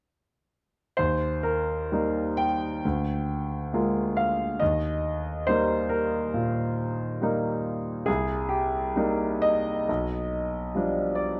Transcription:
0.97 D#2 C5
1.43 A#4
1.92 G3 A#3 D#4
2.37 G5
2.85 D2
3.73 G#3 A#3 F4
4.17 F5
4.59 D#2 D#5
5.47 G3 A#3 D#4 C5
5.89 A#4
6.34 A#2
7.22 G3 A#3 D#4
8.06 C2 G#4
8.49 G4
8.96 G3 A#3 D#4
9.42 D#5
9.89 B1
10.75 F3 G3 D4
11.15 D5

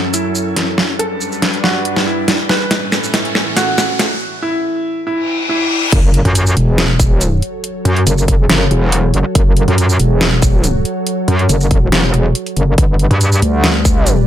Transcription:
Already playing: F#2 F#3 C#4 A4, riser
0.14 E4, closed hi-hat, shaker
0.35 shaker
0.56 snare, closed hi-hat
0.78 G2 G3 D4 B4, snare
0.99 A4, closed hi-hat
1.21 shaker
1.32 shaker
1.42 snare, closed hi-hat
1.54 closed hi-hat
1.64 F#4, snare
1.85 closed hi-hat
1.96 snare
2.06 E4
2.28 snare, closed hi-hat
2.49 A2 E3 C#4 A4 B4, snare
2.71 snare, closed hi-hat
2.92 snare, shaker
3.04 shaker
3.14 snare, closed hi-hat
3.25 closed hi-hat
3.35 snare
3.56 F#4, snare, closed hi-hat, shaker
3.78 snare, shaker
3.99 snare, closed hi-hat
4.42 E4
5.07 E4, reverse cymbal
5.49 E4
5.92 F#1 F#3 F#4 A4 C#5, kick, closed hi-hat, crash, impact
6.14 closed hi-hat
6.25 F#2, closed hi-hat
6.35 closed hi-hat, shaker
6.47 shaker
6.57 E1, closed hi-hat
6.78 snare, closed hi-hat
7.00 kick, closed hi-hat, shaker
7.21 closed hi-hat, shaker
7.42 closed hi-hat
7.64 closed hi-hat
7.85 F#2, closed hi-hat
7.97 closed hi-hat
8.07 F#1, closed hi-hat, shaker
8.18 shaker
8.28 kick, closed hi-hat
8.49 F#1, snare, closed hi-hat
8.71 E1, closed hi-hat
8.92 closed hi-hat
9.14 F#1, closed hi-hat
9.35 F#1, kick, closed hi-hat
9.57 closed hi-hat
9.68 F#2, closed hi-hat
9.78 closed hi-hat, shaker
9.89 shaker
9.99 E1, closed hi-hat
10.21 snare, closed hi-hat
10.42 kick, closed hi-hat, shaker
10.64 closed hi-hat, shaker
10.85 closed hi-hat
11.07 closed hi-hat
11.28 F#2, closed hi-hat
11.39 closed hi-hat
11.49 F#1, closed hi-hat, shaker
11.61 shaker
11.71 kick, closed hi-hat
11.92 E1, snare, closed hi-hat
12.14 E1, closed hi-hat
12.35 closed hi-hat
12.46 closed hi-hat
12.57 F#1, closed hi-hat
12.78 G1 G3 G4 B4 D5, kick, closed hi-hat
12.99 closed hi-hat
13.11 G2, closed hi-hat
13.21 closed hi-hat, shaker
13.32 shaker
13.42 D2, closed hi-hat
13.64 snare, closed hi-hat
13.85 kick, closed hi-hat, shaker
14.07 closed hi-hat, shaker

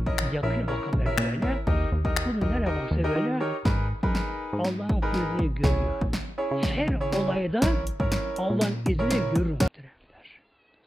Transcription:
Already playing: A#1
0.06 C#4 E4 A#4 D#5, kick
0.18 finger snap
0.43 A#1 C#4 E4 A#4 E5
0.68 C#4 E4 A#4 C#5
0.93 A#1, kick
1.06 C#4 E4 A#4 E5
1.18 A#2, finger snap
1.42 C#4 E4 A#4 E5, kick
1.67 D#2 D#4 G4 A#4 D#5, kick
1.92 D#2
2.05 D#4 G4 A#4 D#5, kick
2.16 finger snap
2.41 D#2 D#4 G4 A#4 D#5, kick
2.66 D#4 G4 A#4 D#5
2.91 D#2
3.04 D#4 G4 A#4 D#5
3.16 D#3
3.40 D#4 G4 A#4 C#5
3.65 G#2 D#4 G#4 A#4 B4, kick, snare
4.03 F#2 D#4 G#4 A#4 B4, kick
4.15 snare
4.53 G#2
4.64 snare
4.89 kick
5.02 D#4 G#4 A#4 B4
5.14 snare
5.39 kick
5.63 C#2 C#4 E4 G#4 C#5, kick, snare
6.01 A#1, kick
6.13 snare
6.38 C#4 E4 G#4 C#5
6.51 C#3
6.63 kick, snare
6.88 kick
7.00 C#4 E4 G#4 C#5
7.12 snare
7.62 A#1 C#4 E4 A#4 C#5, kick, snare, closed hi-hat
7.87 closed hi-hat
8.00 G#1 C#4 E4 A#4 C#5, kick
8.12 snare, closed hi-hat
8.36 closed hi-hat
8.50 A#2
8.61 snare, closed hi-hat
8.86 kick, closed hi-hat
8.99 C#4 E4 A#4 C#5
9.11 snare, closed hi-hat
9.36 kick, closed hi-hat
9.60 A#1 C#4 F#4 A#4 C#5, kick, snare, closed hi-hat

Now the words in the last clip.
Yakın makam verdi böyle. Kul nereye baksa böyle Allah'ın kudretini görüyor. Her olayda Allah'ın izini görür muhteremler.